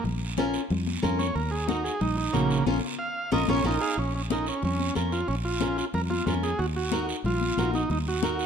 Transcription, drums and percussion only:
0.05 low conga, long guiro
0.22 high conga
0.37 high conga, short guiro
0.54 short guiro
0.70 high conga, low conga, long guiro
0.87 high conga
1.03 high conga, low conga, short guiro
1.19 high conga, short guiro
1.36 long guiro
1.52 high conga
1.69 high conga, short guiro
1.85 short guiro
2.01 high conga, low conga, long guiro
2.34 high conga, short guiro
2.50 short guiro
2.66 high conga, long guiro
3.32 high conga, long guiro
3.48 high conga, long guiro
3.64 high conga, long guiro
4.14 high conga
4.30 high conga, short guiro
4.46 short guiro
4.63 high conga, low conga, long guiro
4.79 high conga
4.95 high conga, short guiro
5.12 short guiro
5.28 long guiro
5.44 high conga
5.60 high conga, short guiro
5.78 short guiro
5.94 high conga, low conga, long guiro
6.10 high conga
6.27 high conga, low conga, short guiro
6.43 high conga, short guiro
6.59 long guiro
6.76 high conga
6.92 high conga, short guiro
7.09 short guiro
7.25 high conga, low conga, long guiro
7.41 high conga
7.57 high conga, short guiro
7.74 high conga, short guiro
7.90 low conga, long guiro
8.07 high conga
8.23 high conga, short guiro
8.39 short guiro

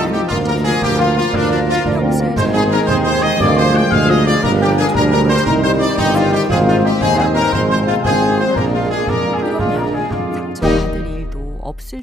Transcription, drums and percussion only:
0.14 snare
0.31 concert bass drum, snare, crash
0.82 concert bass drum, snare
1.33 concert bass drum, snare
1.85 concert bass drum, snare
2.36 concert bass drum, snare, crash
2.88 concert bass drum, snare
3.40 concert bass drum, snare
3.92 concert bass drum, snare
4.09 snare
4.26 snare
4.44 concert bass drum, snare, crash
4.95 concert bass drum, snare
5.46 concert bass drum, snare
5.98 concert bass drum, snare
6.16 snare
6.33 snare
6.50 concert bass drum, snare, crash
7.01 concert bass drum, snare
7.53 concert bass drum, snare
8.05 concert bass drum, snare
8.22 snare
8.39 snare
8.56 concert bass drum, snare, crash
9.07 concert bass drum, snare
9.59 concert bass drum, snare
10.11 concert bass drum, snare
10.62 concert bass drum, snare, crash

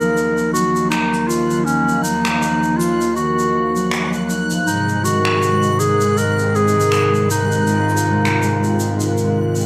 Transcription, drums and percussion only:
0.01 shaker
0.17 shaker
0.37 shaker
0.55 shaker
0.76 shaker
0.92 finger snap, shaker
1.14 shaker
1.30 shaker
1.50 shaker
1.67 shaker
1.89 shaker
2.04 shaker
2.25 finger snap, shaker
2.42 shaker
2.63 shaker
2.80 shaker
3.01 shaker
3.17 shaker
3.39 shaker
3.76 shaker
3.91 finger snap, shaker
4.13 shaker
4.30 shaker
4.50 shaker
4.67 shaker
4.89 shaker
5.05 shaker
5.25 finger snap
5.43 shaker
5.63 shaker
5.80 shaker
6.01 shaker
6.17 shaker
6.39 shaker
6.55 shaker
6.68 shaker
6.80 shaker
6.92 finger snap, shaker
7.14 shaker
7.30 shaker
7.52 shaker
7.67 shaker
7.89 shaker
7.97 shaker
8.25 finger snap, shaker
8.43 shaker
8.64 shaker
8.80 shaker
9.00 shaker
9.18 shaker
9.55 shaker
9.60 shaker

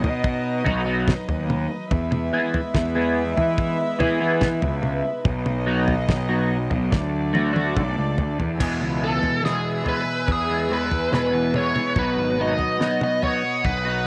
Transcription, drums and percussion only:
0.04 floor tom
0.24 kick
0.66 floor tom, mid tom
1.08 kick, snare, mid tom
1.29 floor tom
1.50 mid tom
1.91 kick, floor tom
2.12 mid tom
2.54 floor tom
2.75 kick, snare
3.37 floor tom
3.58 kick
4.00 floor tom, mid tom
4.41 kick, snare, mid tom
4.62 floor tom
4.83 mid tom
5.25 kick, floor tom
5.46 mid tom
5.88 floor tom
6.09 kick, snare
6.71 floor tom
6.92 kick, snare
7.35 high tom
7.56 high tom
7.77 kick, mid tom
8.18 floor tom
8.40 floor tom
8.60 kick, floor tom, crash
9.23 floor tom
9.46 snare
9.86 floor tom
10.28 kick, floor tom
10.91 floor tom
11.13 snare, mid tom
11.54 mid tom
11.76 mid tom
11.96 kick, floor tom
12.59 floor tom
12.81 snare
13.01 mid tom
13.23 floor tom
13.65 kick, floor tom

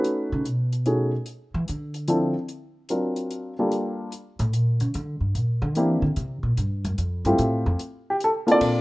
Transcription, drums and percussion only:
0.04 closed hi-hat
0.45 closed hi-hat
0.73 closed hi-hat
0.86 closed hi-hat
1.26 closed hi-hat
1.68 closed hi-hat
1.94 closed hi-hat
2.08 closed hi-hat
2.48 closed hi-hat
2.89 closed hi-hat
3.16 closed hi-hat
3.31 closed hi-hat
3.72 closed hi-hat
4.12 closed hi-hat
4.39 closed hi-hat
4.53 closed hi-hat
4.80 closed hi-hat
4.94 closed hi-hat
5.35 closed hi-hat
5.75 closed hi-hat
6.16 closed hi-hat
6.57 closed hi-hat
6.85 closed hi-hat
6.98 closed hi-hat
7.25 closed hi-hat
7.38 closed hi-hat
7.79 closed hi-hat
8.20 closed hi-hat
8.48 closed hi-hat
8.61 kick, ride

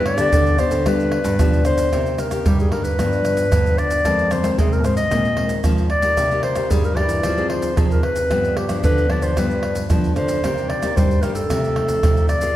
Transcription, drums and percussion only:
0.06 pandeiro, tamborim
0.18 pandeiro, tamborim, shaker, surdo
0.33 pandeiro, shaker, surdo
0.47 pandeiro, shaker
0.58 pandeiro, tamborim, shaker, surdo
0.71 pandeiro, shaker, surdo
0.86 pandeiro, tamborim, shaker, surdo
1.00 pandeiro, shaker
1.12 pandeiro, tamborim
1.24 pandeiro, shaker, surdo
1.39 pandeiro, tamborim, shaker, surdo
1.53 pandeiro, shaker, surdo
1.65 pandeiro, tamborim, shaker
1.78 pandeiro, shaker
1.93 pandeiro, tamborim, shaker, surdo
2.06 pandeiro, shaker
2.18 pandeiro, tamborim, shaker
2.31 pandeiro, tamborim, shaker, surdo
2.46 pandeiro, shaker, surdo
2.59 pandeiro, shaker
2.72 pandeiro, tamborim, surdo
2.85 pandeiro, shaker, surdo
2.99 pandeiro, tamborim, shaker, surdo
3.13 pandeiro, shaker
3.25 pandeiro, tamborim, shaker
3.37 pandeiro, shaker, surdo
3.52 pandeiro, tamborim, shaker, surdo
3.66 pandeiro, shaker, surdo
3.78 pandeiro, tamborim, shaker
3.91 pandeiro, shaker
4.05 pandeiro, tamborim, shaker, surdo
4.19 pandeiro, shaker
4.31 pandeiro, tamborim, shaker
4.44 pandeiro, tamborim, shaker, surdo
4.59 pandeiro, shaker, surdo
4.73 pandeiro, shaker
4.84 pandeiro, tamborim, shaker
4.97 pandeiro, shaker, surdo
5.11 pandeiro, tamborim, shaker, surdo
5.25 pandeiro, shaker
5.37 pandeiro, tamborim
5.49 pandeiro, shaker, surdo
5.64 pandeiro, tamborim, shaker, surdo
5.78 pandeiro, shaker, surdo
5.90 pandeiro, tamborim
6.02 pandeiro, shaker
6.17 pandeiro, tamborim, shaker, surdo
6.31 pandeiro, shaker
6.43 pandeiro, tamborim
6.56 pandeiro, tamborim, shaker, surdo
6.71 pandeiro, shaker, surdo
6.84 pandeiro, shaker
6.97 pandeiro, tamborim, surdo
7.09 pandeiro, shaker, surdo
7.23 pandeiro, tamborim, shaker, surdo
7.38 pandeiro, shaker
7.50 pandeiro, tamborim
7.62 pandeiro, shaker, surdo
7.77 pandeiro, tamborim, shaker, surdo
7.91 pandeiro, shaker, surdo
8.03 pandeiro, tamborim
8.16 pandeiro, shaker
8.31 pandeiro, tamborim, shaker, surdo
8.45 pandeiro, shaker
8.57 pandeiro, tamborim
8.69 pandeiro, tamborim, shaker, surdo
8.84 pandeiro, shaker, surdo
8.98 pandeiro, shaker
9.10 pandeiro, tamborim
9.22 pandeiro, shaker, surdo
9.37 pandeiro, tamborim, shaker, surdo
9.51 pandeiro, shaker
9.63 pandeiro, tamborim
9.75 pandeiro, shaker, surdo
9.90 pandeiro, tamborim, shaker, surdo
10.04 pandeiro, shaker, surdo
10.16 pandeiro, tamborim, shaker
10.28 pandeiro, shaker
10.44 pandeiro, tamborim, shaker, surdo
10.58 pandeiro, shaker
10.70 pandeiro, tamborim
10.83 pandeiro, tamborim, shaker, surdo
10.97 pandeiro, shaker, surdo
11.11 pandeiro, shaker
11.23 pandeiro, tamborim, shaker
11.35 pandeiro, shaker, surdo
11.50 pandeiro, tamborim, shaker, surdo
11.64 pandeiro, shaker
11.76 pandeiro, tamborim
11.88 pandeiro, shaker, surdo
12.03 pandeiro, tamborim, shaker, surdo
12.17 pandeiro, shaker, surdo
12.29 pandeiro, tamborim, shaker
12.41 pandeiro, shaker

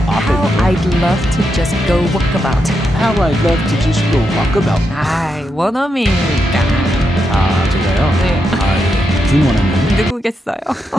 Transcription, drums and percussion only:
0.11 snare
0.27 kick, open hi-hat
0.43 snare
0.59 kick, open hi-hat
0.76 snare
0.92 kick, open hi-hat
1.08 snare
1.24 kick, open hi-hat
1.40 snare
1.56 kick, open hi-hat
1.73 snare
1.88 kick, open hi-hat
2.05 snare
2.20 kick, open hi-hat
2.37 snare
2.53 kick, open hi-hat
2.70 snare
2.85 kick, open hi-hat
3.01 snare
3.17 kick, open hi-hat
3.33 snare
3.49 kick, open hi-hat
3.66 snare
3.81 kick, open hi-hat
3.97 snare
4.13 kick, open hi-hat
4.29 snare
4.45 kick, open hi-hat
4.61 snare
4.76 kick, crash
6.05 kick, crash
6.21 snare
6.37 kick, ride
6.54 snare
6.62 kick
6.69 kick, ride
6.86 snare
6.94 kick
7.01 kick, ride
7.17 snare
7.34 kick, ride
7.50 snare
7.65 kick, ride
7.81 snare
7.89 kick
7.97 kick, ride
8.12 snare
8.21 kick
8.29 kick, ride
8.45 snare
8.61 kick, ride
8.77 snare
8.93 kick, ride
9.09 snare
9.17 kick
9.25 kick, ride
9.41 snare
9.49 kick
9.58 kick, ride
9.73 snare
9.90 kick, ride
10.06 snare

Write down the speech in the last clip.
앞에부터. How I'd love to just go walk about. How I'd love to just go walk about. 아이, 원어민이니까. 아, 제가요? 네. 아, 예. 준원어민. 누구겠어요?